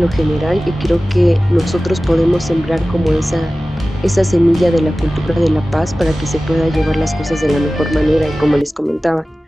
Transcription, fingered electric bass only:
0.12 D1
0.85 G1
1.60 F1
2.04 D1
2.77 F1
3.07 D1
3.80 G1
4.54 F1
4.99 D1
5.28 G1
6.01 D1
6.75 G1
7.50 F1
7.94 D1

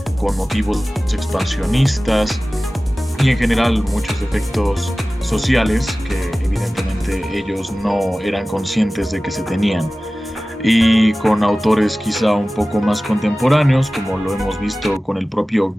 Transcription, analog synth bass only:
0.29 G#1
0.73 G#1
1.07 G#1
1.18 D#2
1.63 G#1
2.08 G#1
2.53 G#1
2.86 G#1
2.97 D#2
3.42 G#1
3.87 A#1
4.32 A#1
4.65 A#1
4.76 F2
5.21 A#1
5.66 A#1
6.11 A#1
6.44 A#1
6.56 A#2
7.00 A#1
7.23 D#2
9.02 D#2
10.81 F2
12.60 F2
14.39 G#1

